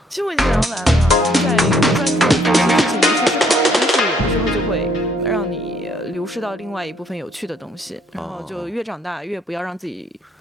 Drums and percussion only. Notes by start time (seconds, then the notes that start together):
0.39 snare, closed hi-hat, cabasa
0.53 cabasa
0.63 closed hi-hat, open hi-hat, cabasa
0.77 closed hi-hat, cabasa
0.87 snare, closed hi-hat, cabasa
1.01 cabasa
1.11 closed hi-hat, open hi-hat, cabasa
1.25 snare, closed hi-hat, cabasa
1.35 snare, closed hi-hat, cabasa
1.49 cabasa
1.59 closed hi-hat, open hi-hat, cabasa
1.73 closed hi-hat, cabasa
1.83 snare, closed hi-hat, cabasa
1.97 snare, cabasa
2.07 closed hi-hat, open hi-hat, cabasa
2.21 snare, closed hi-hat, cabasa
2.31 kick, snare, closed hi-hat, cabasa
2.45 cabasa
2.55 snare, closed hi-hat, open hi-hat, cabasa
2.69 closed hi-hat, cabasa
2.79 kick, snare, closed hi-hat, cabasa
2.93 cabasa
3.03 snare, open hi-hat, cabasa
3.17 closed hi-hat, cabasa
3.27 kick, snare, closed hi-hat, cabasa
3.41 snare, cabasa
3.51 snare, closed hi-hat, open hi-hat, cabasa
3.65 snare, closed hi-hat, cabasa
3.75 kick, snare, closed hi-hat, cabasa
3.82 snare
3.89 snare, cabasa
3.94 snare
3.99 kick